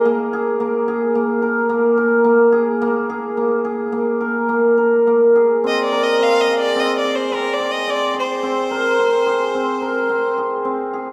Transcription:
<<
  \new Staff \with { instrumentName = "Violin" } { \time 5/4 \key aes \lydian \tempo 4 = 108 r1 r4 | r1 r4 | \tuplet 3/2 { ees''8 d''8 ees''8 f''8 ees''8 d''8 ees''8 d''8 c''8 bes'8 d''8 ees''8 } d''8 c''8~ | c''2.~ c''8 r4. | }
  \new Staff \with { instrumentName = "Hammered dulcimer" } { \time 5/4 \key aes \lydian bes8 aes'8 bes8 aes'8 bes8 bes'8 bes8 bes'8 bes8 aes'8 | bes8 aes'8 bes8 aes'8 bes8 bes'8 bes8 bes'8 bes8 aes'8 | c'8 bes'8 c'8 aes'8 c'8 aes'8 c'8 aes'8 c'8 aes'8 | c'8 bes'8 c'8 aes'8 c'8 bes'8 c'8 aes'8 c'8 aes'8 | }
>>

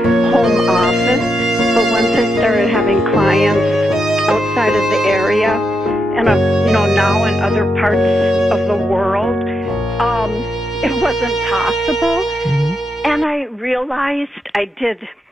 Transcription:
<<
  \new Staff \with { instrumentName = "Violin" } { \time 4/4 \key bes \minor \tempo 4 = 74 des''8 ees''8 f''8 f''2 r8 | c''8 des''8 ees''8 c''2 r8 | des''8 ees''4 r8 des''4 r4 | bes'1 | }
  \new Staff \with { instrumentName = "Grand piano" } { \time 4/4 \key bes \minor <bes f' des''>8 <bes f' c''>8 <bes f' ees''>8 <bes f' des''>8 <bes f' des''>8 <bes f' aes'>8 <bes f' ees''>8 <bes f' aes'>8 | <aes ees' c''>8 <aes ees' ees''>8 <aes ees' f'>8 <aes ees' c''>8 <aes ees' c''>8 <aes ees' c''>8 <aes ees' aes'>8 <aes ees' f'>8 | <bes ges' des''>8 <bes ges' des''>8 <bes ges' aes'>8 <bes ges' bes'>8 <bes ges' des''>8 <bes ges' des''>8 <bes ges' ees''>8 <bes ges' des''>8 | <bes f' des''>1 | }
  \new Staff \with { instrumentName = "Grand piano" } { \clef bass \time 4/4 \key bes \minor <bes, f>1 | <aes, ees>1 | <ges, des>1 | bes,,1 | }
  \new Staff \with { instrumentName = "Steel-string acoustic guitar" } { \time 4/4 \key bes \minor <bes, bes des' f'>16 bes16 des'16 bes16 f'16 des'16 f'16 bes16 bes,16 bes16 des'16 bes16 f'16 des'16 f'16 bes16 | r1 | r1 | r1 | }
>>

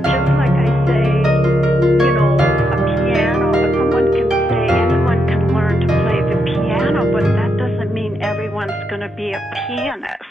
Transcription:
<<
  \new Staff \with { instrumentName = "Harp" } { \time 6/8 \key aes \major \tempo 4. = 50 f''4. ees''4 des''8 | f''4 ees''8 f''4 g''8 | f''4. ees''4 bes'8 | aes'4 ees''8 f''8. aes''16 g''16 ees''16 | }
  \new Staff \with { instrumentName = "Harp" } { \time 6/8 \key aes \major <des, f f'>16 des16 f16 bes16 f'16 bes16 bes'16 f'16 bes'16 f'16 bes16 des16 | ees,16 bes,16 g16 bes16 ees'16 g'16 bes'16 g'16 bes'16 ees'16 bes16 bes,16 | f,16 c16 f16 aes16 c'16 f'16 ees,16 bes,16 f16 g16 c'16 f'16 | <aes, ees aes c'>2. | }
>>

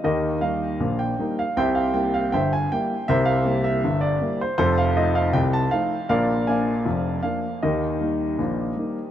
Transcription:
<<
  \new Staff \with { instrumentName = "Grand piano" } { \time 2/4 \key ees \major \tempo 4 = 79 <g' bes' ees''>8 f''8. g''8 f''16 | <c'' e'' g''>16 f''16 g''16 f''16 <c'' e'' g''>16 aes''16 g''8 | <bes' c'' e''>16 f''8 e''8 d''8 c''16 | <f' a' c''>16 f''16 ees''16 f''16 g''16 a''16 f''8 |
<bes' d'' f''>8 <d'' f'' aes''>4 f''8 | <g' bes' ees''>2 | }
  \new Staff \with { instrumentName = "Grand piano" } { \clef bass \time 2/4 \key ees \major <ees, ees>8 <g bes ees'>8 <bes,, bes,>8 <g bes ees'>8 | <c, c>8 <g bes e'>8 <g,, g,>8 <g bes e'>8 | <c, c>8 <g bes e'>8 <g,, g,>8 <g bes e'>8 | <f,, f,>8 <f a ees'>8 <c, c>8 <f a ees'>8 |
<bes,, bes,>8 <f bes d'>8 <f,, f,>8 <f bes d'>8 | <ees, ees>8 <g bes ees'>8 <bes,, bes,>8 <g bes ees'>8 | }
>>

